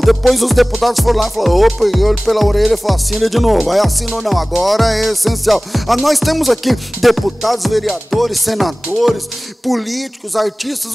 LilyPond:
\new DrumStaff \with { instrumentName = "Drums" } \drummode { \time 4/4 \tempo 4 = 126 <hh bd>16 hh16 hho16 hh16 <hh bd>16 hh16 hho16 hh16 <hh bd>16 hh16 hho16 hh16 <hh bd>16 hh16 hho16 hh16 | <hh bd>16 hh16 hho16 hh16 <hh bd>16 hh16 hho16 hh16 <hh bd>16 hh16 hho16 hh16 <hh bd>16 hh16 hho16 hh16 | <hh bd>16 hh16 hho16 hh16 <hh bd>16 hh16 hho16 hh16 <hh bd>16 hh16 hho16 hh16 <hh bd>16 hh16 hho16 hh16 | <hh bd>16 hh16 hho16 hh16 <hh bd>16 hh16 hho16 hh16 <hh bd>16 hh16 hho16 hh16 <hh bd>16 hh16 hho16 hh16 |
<hh bd>16 hh16 hho16 hh16 <hh bd>16 hh16 hho16 hh16 <hh bd>16 hh16 hho16 hh16 <hh bd>16 hh16 hho16 hh16 | }